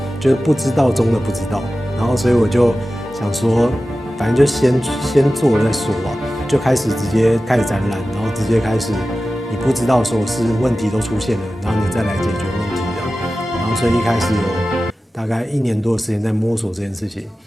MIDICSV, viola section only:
0, 0, Header, 1, 2, 480
1, 0, Start_track
1, 0, Key_signature, -1, "major"
1, 0, Tempo, 334821
1, 2216, Time_signature, 12, 3, 24, 8
1, 12285, Tempo, 344037
1, 17565, Tempo, 336511
1, 21204, End_track
2, 0, Start_track
2, 0, Title_t, "Viola section"
2, 0, Program_c, 0, 48
2, 42, Note_on_c, 0, 62, 36
2, 286, Note_off_c, 0, 62, 0
2, 287, Note_on_c, 0, 58, 36
2, 511, Note_off_c, 0, 58, 0
2, 520, Note_on_c, 0, 62, 33
2, 752, Note_on_c, 0, 58, 40
2, 765, Note_off_c, 0, 62, 0
2, 1003, Note_off_c, 0, 58, 0
2, 1017, Note_on_c, 0, 62, 34
2, 1254, Note_on_c, 0, 58, 38
2, 1256, Note_off_c, 0, 62, 0
2, 1478, Note_off_c, 0, 58, 0
2, 1490, Note_on_c, 0, 62, 36
2, 1733, Note_off_c, 0, 62, 0
2, 1746, Note_on_c, 0, 58, 39
2, 1981, Note_off_c, 0, 58, 0
2, 1989, Note_on_c, 0, 62, 41
2, 2213, Note_on_c, 0, 58, 42
2, 2222, Note_off_c, 0, 62, 0
2, 2437, Note_off_c, 0, 58, 0
2, 2460, Note_on_c, 0, 62, 38
2, 2697, Note_off_c, 0, 62, 0
2, 2708, Note_on_c, 0, 58, 36
2, 2940, Note_off_c, 0, 58, 0
2, 2953, Note_on_c, 0, 62, 40
2, 3183, Note_off_c, 0, 62, 0
2, 3183, Note_on_c, 0, 58, 35
2, 3400, Note_on_c, 0, 62, 35
2, 3401, Note_off_c, 0, 58, 0
2, 3646, Note_off_c, 0, 62, 0
2, 3647, Note_on_c, 0, 58, 44
2, 3877, Note_on_c, 0, 62, 39
2, 3888, Note_off_c, 0, 58, 0
2, 4117, Note_on_c, 0, 58, 41
2, 4122, Note_off_c, 0, 62, 0
2, 4345, Note_off_c, 0, 58, 0
2, 4367, Note_on_c, 0, 62, 38
2, 4604, Note_on_c, 0, 58, 43
2, 4609, Note_off_c, 0, 62, 0
2, 4847, Note_off_c, 0, 58, 0
2, 4847, Note_on_c, 0, 62, 38
2, 5080, Note_off_c, 0, 62, 0
2, 5097, Note_on_c, 0, 62, 48
2, 5316, Note_off_c, 0, 62, 0
2, 5331, Note_on_c, 0, 60, 41
2, 5426, Note_off_c, 0, 60, 0
2, 5561, Note_on_c, 0, 62, 38
2, 5658, Note_off_c, 0, 62, 0
2, 5808, Note_on_c, 0, 57, 37
2, 5904, Note_off_c, 0, 57, 0
2, 6042, Note_on_c, 0, 62, 59
2, 6267, Note_off_c, 0, 62, 0
2, 6270, Note_on_c, 0, 60, 36
2, 6369, Note_off_c, 0, 60, 0
2, 6497, Note_on_c, 0, 62, 43
2, 6598, Note_off_c, 0, 62, 0
2, 6744, Note_on_c, 0, 57, 38
2, 6844, Note_off_c, 0, 57, 0
2, 6969, Note_on_c, 0, 62, 62
2, 7207, Note_off_c, 0, 62, 0
2, 7221, Note_on_c, 0, 60, 41
2, 7321, Note_off_c, 0, 60, 0
2, 7445, Note_on_c, 0, 62, 42
2, 7547, Note_off_c, 0, 62, 0
2, 7941, Note_on_c, 0, 62, 60
2, 8166, Note_on_c, 0, 60, 38
2, 8172, Note_off_c, 0, 62, 0
2, 8269, Note_off_c, 0, 60, 0
2, 8414, Note_on_c, 0, 62, 44
2, 8515, Note_off_c, 0, 62, 0
2, 8663, Note_on_c, 0, 57, 43
2, 8762, Note_off_c, 0, 57, 0
2, 8897, Note_on_c, 0, 62, 54
2, 9130, Note_off_c, 0, 62, 0
2, 9138, Note_on_c, 0, 60, 33
2, 9238, Note_off_c, 0, 60, 0
2, 9380, Note_on_c, 0, 62, 46
2, 9480, Note_off_c, 0, 62, 0
2, 9619, Note_on_c, 0, 57, 44
2, 9719, Note_off_c, 0, 57, 0
2, 9860, Note_on_c, 0, 62, 54
2, 10093, Note_off_c, 0, 62, 0
2, 10113, Note_on_c, 0, 60, 46
2, 10211, Note_off_c, 0, 60, 0
2, 10347, Note_on_c, 0, 62, 53
2, 10446, Note_off_c, 0, 62, 0
2, 10839, Note_on_c, 0, 62, 56
2, 11063, Note_off_c, 0, 62, 0
2, 11082, Note_on_c, 0, 60, 38
2, 11178, Note_off_c, 0, 60, 0
2, 11324, Note_on_c, 0, 62, 37
2, 11419, Note_off_c, 0, 62, 0
2, 11563, Note_on_c, 0, 58, 37
2, 11659, Note_off_c, 0, 58, 0
2, 11797, Note_on_c, 0, 62, 55
2, 12022, Note_off_c, 0, 62, 0
2, 12051, Note_on_c, 0, 60, 31
2, 12145, Note_off_c, 0, 60, 0
2, 12291, Note_on_c, 0, 62, 36
2, 12383, Note_off_c, 0, 62, 0
2, 12524, Note_on_c, 0, 58, 42
2, 12617, Note_off_c, 0, 58, 0
2, 12773, Note_on_c, 0, 62, 51
2, 12986, Note_off_c, 0, 62, 0
2, 13010, Note_on_c, 0, 60, 36
2, 13102, Note_off_c, 0, 60, 0
2, 13239, Note_on_c, 0, 62, 45
2, 13334, Note_off_c, 0, 62, 0
2, 13730, Note_on_c, 0, 62, 47
2, 13947, Note_off_c, 0, 62, 0
2, 13967, Note_on_c, 0, 60, 29
2, 14061, Note_off_c, 0, 60, 0
2, 14208, Note_on_c, 0, 62, 35
2, 14302, Note_off_c, 0, 62, 0
2, 14432, Note_on_c, 0, 58, 29
2, 14530, Note_off_c, 0, 58, 0
2, 14654, Note_on_c, 0, 62, 42
2, 14891, Note_off_c, 0, 62, 0
2, 14908, Note_on_c, 0, 60, 28
2, 15007, Note_off_c, 0, 60, 0
2, 15148, Note_on_c, 0, 62, 31
2, 15247, Note_off_c, 0, 62, 0
2, 15402, Note_on_c, 0, 58, 38
2, 15498, Note_off_c, 0, 58, 0
2, 15636, Note_on_c, 0, 62, 42
2, 15863, Note_off_c, 0, 62, 0
2, 15873, Note_on_c, 0, 60, 38
2, 15972, Note_off_c, 0, 60, 0
2, 16128, Note_on_c, 0, 62, 38
2, 16224, Note_off_c, 0, 62, 0
2, 16604, Note_on_c, 0, 60, 59
2, 16608, Note_on_c, 0, 65, 59
2, 16828, Note_off_c, 0, 60, 0
2, 16830, Note_off_c, 0, 65, 0
2, 16855, Note_on_c, 0, 60, 35
2, 16860, Note_on_c, 0, 65, 39
2, 16949, Note_off_c, 0, 60, 0
2, 16952, Note_off_c, 0, 65, 0
2, 17327, Note_on_c, 0, 60, 56
2, 17331, Note_on_c, 0, 65, 57
2, 17547, Note_off_c, 0, 60, 0
2, 17549, Note_off_c, 0, 65, 0
2, 17569, Note_on_c, 0, 60, 42
2, 17574, Note_on_c, 0, 65, 36
2, 17665, Note_off_c, 0, 60, 0
2, 17669, Note_off_c, 0, 65, 0
2, 17806, Note_on_c, 0, 60, 40
2, 17811, Note_off_c, 0, 60, 0
2, 17811, Note_on_c, 0, 60, 34
2, 17907, Note_off_c, 0, 60, 0
2, 18055, Note_on_c, 0, 60, 58
2, 18056, Note_on_c, 0, 65, 62
2, 18278, Note_off_c, 0, 60, 0
2, 18278, Note_off_c, 0, 65, 0
2, 18303, Note_on_c, 0, 65, 53
2, 18305, Note_on_c, 0, 60, 44
2, 18397, Note_off_c, 0, 65, 0
2, 18399, Note_off_c, 0, 60, 0
2, 18522, Note_on_c, 0, 60, 54
2, 18528, Note_off_c, 0, 60, 0
2, 18528, Note_on_c, 0, 60, 49
2, 18626, Note_off_c, 0, 60, 0
2, 18773, Note_on_c, 0, 65, 57
2, 18774, Note_on_c, 0, 60, 64
2, 18999, Note_off_c, 0, 65, 0
2, 19000, Note_off_c, 0, 60, 0
2, 19262, Note_on_c, 0, 60, 57
2, 19274, Note_off_c, 0, 60, 0
2, 19274, Note_on_c, 0, 60, 48
2, 19367, Note_off_c, 0, 60, 0
2, 19499, Note_on_c, 0, 65, 67
2, 19500, Note_on_c, 0, 60, 70
2, 19705, Note_off_c, 0, 65, 0
2, 19712, Note_off_c, 0, 60, 0
2, 19722, Note_on_c, 0, 65, 43
2, 19729, Note_on_c, 0, 60, 48
2, 19820, Note_off_c, 0, 65, 0
2, 19825, Note_off_c, 0, 60, 0
2, 20210, Note_on_c, 0, 65, 76
2, 20212, Note_on_c, 0, 60, 77
2, 20434, Note_off_c, 0, 65, 0
2, 20435, Note_off_c, 0, 60, 0
2, 20449, Note_on_c, 0, 65, 61
2, 20451, Note_on_c, 0, 60, 55
2, 20545, Note_off_c, 0, 65, 0
2, 20546, Note_off_c, 0, 60, 0
2, 20695, Note_on_c, 0, 60, 49
2, 20789, Note_off_c, 0, 60, 0
2, 20923, Note_on_c, 0, 60, 84
2, 20926, Note_on_c, 0, 65, 71
2, 21145, Note_off_c, 0, 60, 0
2, 21147, Note_off_c, 0, 65, 0
2, 21204, End_track
0, 0, End_of_file